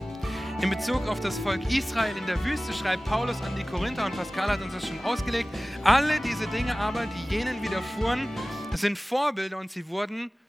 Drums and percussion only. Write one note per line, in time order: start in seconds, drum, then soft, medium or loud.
0.09 closed hi-hat medium
0.23 kick loud
0.23 closed hi-hat medium
0.45 closed hi-hat medium
0.59 snare loud
0.59 closed hi-hat medium
0.80 closed hi-hat medium
0.94 kick loud
0.94 snare medium
1.30 mid tom loud
1.51 floor tom medium
1.65 kick loud
1.65 ride medium
1.87 ride medium
2.00 snare loud
2.00 ride medium
2.22 ride medium
2.36 kick loud
2.36 ride medium
2.57 ride medium
2.71 snare loud
2.71 ride medium
2.93 ride medium
3.07 kick loud
3.07 ride medium
3.28 ride medium
3.42 snare loud
3.42 ride medium
3.63 ride medium
3.77 kick medium
3.77 ride medium
3.99 ride medium
4.13 snare loud
4.13 ride medium
4.34 ride medium
4.48 kick loud
4.48 ride medium
4.70 ride medium
4.83 snare loud
4.83 ride medium
5.05 ride medium
5.19 kick loud
5.19 ride medium
5.40 ride medium
5.54 snare loud
5.54 ride medium
5.75 ride medium
5.89 kick loud
5.89 ride medium
6.10 ride medium
6.24 snare loud
6.24 ride medium
6.45 ride medium
6.59 kick loud
6.59 ride medium
6.81 ride medium
6.95 snare loud
6.95 ride medium
7.16 ride medium
7.30 kick loud
7.30 ride medium
7.52 ride medium
7.66 snare loud
7.66 ride loud
7.87 ride medium
8.01 kick loud
8.01 ride medium
8.23 ride medium
8.36 snare loud
8.36 ride medium
8.58 ride medium
8.72 kick loud
8.72 ride medium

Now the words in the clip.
In Bezug auf das Volk Israel in der Wüste schreibt Paulus an die Korinther und Pascal hat uns das schon ausgelegt. Alle diese Dinge aber, die jenen widerfuhren, sind Vorbilder und sie wurden